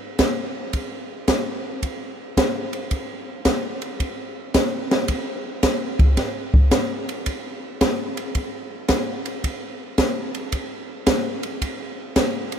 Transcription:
0.19 kick, snare, hi-hat pedal, ride
0.73 kick, ride
1.28 kick, snare, hi-hat pedal, ride
1.83 kick, ride
2.37 kick, snare, hi-hat pedal, ride
2.73 ride
2.91 kick, ride
3.45 kick, snare, hi-hat pedal, ride
3.82 ride
4.00 kick, ride
4.54 kick, snare, hi-hat pedal, ride
4.91 snare, ride
5.08 kick, ride
5.63 kick, snare, hi-hat pedal, ride
5.99 kick, ride
6.17 kick, snare, ride
6.54 kick
6.71 kick, snare, hi-hat pedal, ride
7.09 ride
7.26 kick, ride
7.81 kick, snare, hi-hat pedal, ride
8.17 ride
8.35 kick, ride
8.88 kick, snare, hi-hat pedal, ride
9.26 ride
9.44 kick, ride
9.98 kick, snare, hi-hat pedal, ride
10.35 ride
10.52 kick, ride
11.07 kick, snare, hi-hat pedal, ride
11.43 ride
11.62 kick, ride
12.16 kick, snare, hi-hat pedal, ride
12.52 ride

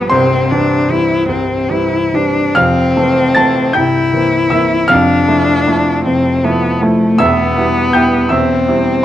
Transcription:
Already playing: G1 G2 F3 G3 B3 B4 D5 B5 D6
0.10 C1 C2 C4 C5 C6
0.51 E3 G3 C4 D4
0.89 E3 G3 C4 E4
1.28 C1 C2 C4
1.70 E3 G3 C4 E4
2.14 E3 G3 C4 D4
2.55 F1 F2 C4 F5 F6
2.96 E3 A3 C4
3.35 E3 A3 C4 A5 A6
3.73 C1 C2 E4 G5 G6
4.13 E3 A#3 C4
4.50 E3 A#3 C4 E5 E6
4.88 F1 F2 D4 F5 F6
5.28 F3 A3 E4
5.67 F3 A3 E4
6.05 F1 F2 C4
6.44 F3 A3 B3 E4
6.81 F3 A3 E4
7.18 E1 E2 B3 E5 E6
7.57 G3 B3 E4
7.93 G3 B3 E4 G5 G6
8.29 E1 E2 C4 E5 E6
8.68 G3 C4 E4

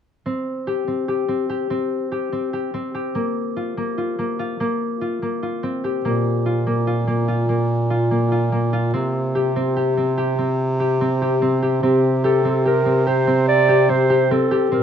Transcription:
0.26 C4
0.67 G4
0.88 C4
1.08 G4
1.28 C4
1.49 G4
1.70 C4
2.12 G4
2.32 C4
2.53 G4
2.74 C4
2.94 G4
3.15 A#3
3.56 F4
3.77 A#3
3.98 F4
4.19 A#3
4.39 F4
4.60 A#3
5.01 F4
5.22 A#3
5.43 F4
5.63 C4
5.84 G4
6.04 A#2 A#3
6.46 F4
6.67 A#3
6.87 F4
7.07 A#3
7.28 F4
7.49 A#3
7.90 F4
8.11 A#3
8.32 F4
8.52 A#3
8.73 F4
8.94 C3 C4
9.35 G4
9.56 C4
9.76 G4
9.97 C4
10.17 G4
10.38 C4
10.80 G4
11.01 C4
11.22 G4
11.42 C4
11.62 G4
11.83 C3 C4 G4
12.24 G4 A4
12.45 C4
12.65 G4 A#4
12.86 C4
13.07 G4 C5
13.27 C4
13.48 D5
13.69 G4
13.89 C4 C5
14.10 G4
14.31 C4 A4
14.51 G4
14.71 A#2 C4 A#4

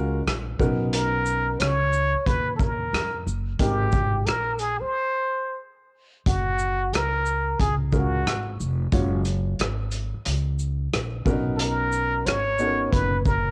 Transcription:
Already playing: C#2 G#3 C#4 F4 F#4 A#4
0.26 A#1, cross-stick, closed hi-hat
0.59 B1 B3 C#4 D#4 F#4 A#4, kick, shaker
0.93 A#4, closed hi-hat
1.26 shaker
1.60 C#2 C#5, cross-stick, closed hi-hat
1.93 shaker
2.14 muted upright bass stroke
2.26 D#2 B4, kick, closed hi-hat
2.56 A4 A#4, kick, shaker
2.93 F2, cross-stick, closed hi-hat
3.27 F#1, shaker
3.59 G#1 G#3 C4 D#4 G4 A#4, kick, closed hi-hat
3.92 kick, shaker
4.26 A#1 A#4, cross-stick, closed hi-hat
4.59 G#4, closed hi-hat, shaker
4.81 C5, muted upright bass stroke
6.26 F#1 F#4, kick, closed hi-hat
6.59 shaker
6.93 C#2 A#4, cross-stick, closed hi-hat
7.26 shaker
7.60 C#2 G#4, kick, closed hi-hat
7.92 G#3 C#4 F4 F#4 A#4, kick, shaker
8.26 G#1, cross-stick, closed hi-hat
8.60 F1, shaker
8.92 F#1 G#3 C#4 F4 F#4 C#5, kick, closed hi-hat
9.25 closed hi-hat, shaker
9.59 G#1, cross-stick, closed hi-hat
9.91 closed hi-hat, shaker
10.14 muted upright bass stroke
10.25 C#2, closed hi-hat
10.59 shaker
10.93 A#1, cross-stick, closed hi-hat
11.25 B1 B3 C#4 D4 F#4 A#4, kick, shaker
11.32 D#4
11.56 A4, closed hi-hat
11.61 A#4
11.92 shaker
12.26 G#1 C#5, cross-stick, closed hi-hat
12.59 B3 C#4 D#4 F#4 A4, shaker
12.66 A#4
12.92 F#1 B4, kick, closed hi-hat
13.26 A#4, kick, shaker

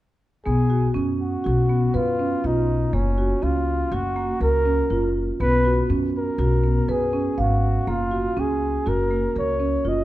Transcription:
0.45 B1 B3 G#4
0.70 F#4
0.94 F#2 C#4
1.21 F#4
1.44 B1 F#4
1.69 B3
1.94 F#2 F4 B4
2.19 C#4
2.44 B1 D#4 F4
2.93 F#1 A#3 C#4
3.18 F#4
3.42 C#2 C#4 F4
3.92 F#1 F#4
4.16 A#3
4.40 C#2 A#4
4.66 C#4
4.90 F#1 F4
5.40 B1 B3 B4
5.65 F#4
5.90 F#2 C#4
6.17 A#4
6.38 B1 F#4
6.64 B3
6.88 F#2 G#4 B4
7.13 C#4
7.38 G#1 F#4 F5
7.87 F#1 A#3 F4
8.11 F#4
8.37 C#2 C#4 G#4
8.86 F#1 F#4 A#4
9.11 A#3
9.36 C#2 A#4 C#5
9.60 C#4
9.85 F#1 F4 D#5

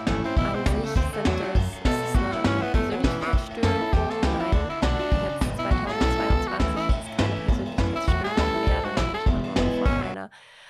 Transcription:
Already playing: A2
0.07 G#1 E3 A3 C#4 E4, snare, ride
0.24 C4 C#4 E4, muted upright bass stroke, ride
0.36 A1 B2 E4, kick, ride
0.54 C4, muted upright bass stroke, ride
0.66 C#2 C#3 G3, kick, snare, ride
0.83 A3, ride
0.95 D2 D3 C4, kick, ride
1.13 A3, muted upright bass stroke, ride
1.25 E2 D3 F#3 A3 D4 F#4, snare, ride
1.43 D4 F#4, ride
1.55 F#2, kick, ride
1.72 muted upright bass stroke, ride
1.85 G#2 B2 A4, kick, snare, ride
2.02 muted upright bass stroke, ride
2.15 A2 F#4, kick, ride
2.32 E4, muted upright bass stroke, snare, ride
2.44 G#2 E3 A3 C#4 E4, snare, ride
2.61 B3 C#4 E4, muted upright bass stroke, ride
2.74 E2 A2 A3, kick, snare, ride
2.91 F#3, muted upright bass stroke, ride
3.03 B2 E3 A3 C#4 E4, kick, snare, ride
3.21 E3 C#4 E4, muted upright bass stroke, snare, ride
3.33 A2, kick, ride
3.51 muted upright bass stroke, ride
3.63 F#2 E3 A3 C#4 E4 A4, snare, ride
3.80 C#4 E4, muted upright bass stroke, ride
3.93 E2 G4, kick, snare, ride
4.10 A4, snare, ride
4.22 C#2 E3 A3 C#4 E4 G4, snare, ride
4.40 C#4 E4, ride
4.52 D2 D3 D4, kick, ride
4.69 E4, muted upright bass stroke, ride
4.82 B1 D3 A3 D4 F#4, snare, ride
4.99 D4 F#4, ride
5.11 A1 C#3, kick, ride
5.29 muted upright bass stroke, ride
5.41 G#1 B2, kick, snare, ride
5.58 E4, muted upright bass stroke, ride
5.71 A1 A2 F#4, kick, ride
5.87 A4, muted upright bass stroke, snare, ride
6.01 B1 E3 A3 C#4 E4, snare, ride
6.18 C#4 E4, ride
6.30 C#2 E2, kick, ride
6.48 F#4, ride
6.59 D2 E3 A3 C#4 E4, kick, snare, ride
6.76 E4, muted upright bass stroke, ride
6.89 E2 A2, kick, ride
7.06 muted upright bass stroke, ride
7.18 G#2 E3 A3 C#4 E4, snare, ride
7.36 muted upright bass stroke, ride
7.48 E2 A2, kick, ride
7.65 muted upright bass stroke, ride
7.78 F#2 E3 A3 C#4 E4, kick, snare, ride
7.95 C#4 E4, muted upright bass stroke, ride
8.08 E2 A2 F#4, kick, ride
8.24 A4, muted upright bass stroke, snare, ride
8.37 D2 E3 A3 C#4 E4, snare, ride
8.55 C#4 E4, muted upright bass stroke, ride
8.67 C#2 G#2, kick, ride
8.84 F#4, muted upright bass stroke, ride
8.97 A1 F#2 E4, snare, ride
9.14 A4, muted upright bass stroke, ride
9.26 E1 E2, kick, ride
9.44 muted upright bass stroke, ride
9.56 F#1 E3 G#3 B3 E4, snare, ride
9.73 ride
9.85 G#1 B2 C#4, kick, ride
10.02 F#3, muted upright bass stroke, ride

